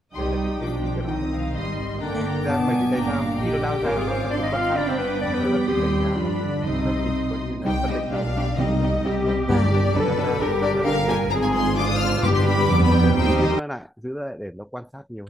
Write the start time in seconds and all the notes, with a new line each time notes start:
0.13 C2 G3 D#4 G4 G5 C6 D#6
0.38 G5
0.60 B1 F3 D4 F4 D6
0.85 D6
1.07 C2 D#3 C4 D#4 G5 D#6
1.31 F5
1.53 G#1 G3 D#5 C6 D#6
1.78 C6
2.00 G1 D3 A#3 D4 G5 A#5 D6
2.25 A#5
2.46 F#1 B2 B3 D4 A5 D6
2.70 G#5
2.92 G1 A#2 A#3 D4 G5 A#5 D6
3.16 F5
3.38 A#1 G4 D#5 G5 D6
3.62 D5
3.84 G#1 A#3 F4 A#4 F5 G#5
3.96 G#3 G#4
4.07 C4 C5
4.29 G#1 C4 D4 D5 C6
4.41 D#4 D#5
4.53 F4 F5
4.75 G1 D4 D5 G5 B5 D6
4.88 C4 C5
4.98 B3 B4
5.21 F2 B3 D4 D5 G5 B5
5.33 B3 B4
5.44 G3 G4
5.68 D#2 G3 C4 G4 G5 C6 D#6
5.93 B5
6.15 G2 F3 D4 F4 D5 B5
6.40 D3 D4
6.65 C2 C3 C4 D#4 D#5 C6 D#6
7.65 C2 G3 D#4 G4 C5 G5
7.89 G3 D#4 G4 C5 D#5
8.12 B1 G3 D4 G4 D5 F5
8.36 G3 D4 G4 D5
8.58 C2 C3 G3 C4 D#4 G4 D#5
8.81 G3 C4 G4 D#5
9.04 C2 G3 C4 G4 D#5
9.27 G3 C4 G4 D#5
9.49 G1 G2 G3 D4 G4 A#4 D5
9.73 G3 D4 G4 A#4
9.95 F#1 D3 D4 A4 B4
10.17 D3 D4 A4
10.39 G1 D3 D4 G4 A#4
10.62 D3 D4 G4 A#4 D5
10.84 G1 D3 D4 G4 A#4 F5
11.08 D3 D4 G4 A#4 G#5
11.30 G#1 F3 C4 F4 G#4 A#5
11.43 G#5
11.54 C6
11.76 D3 D4 F4 C5 D6
11.89 D#6
11.99 F6
12.22 G1 G2 G3 G4 B4 D6
12.36 C6
12.46 B5
12.69 F2 B3 D6
12.83 B5
12.93 G5
13.16 D#2 G3 C4 D#4 G4 C5 G5
13.40 D#5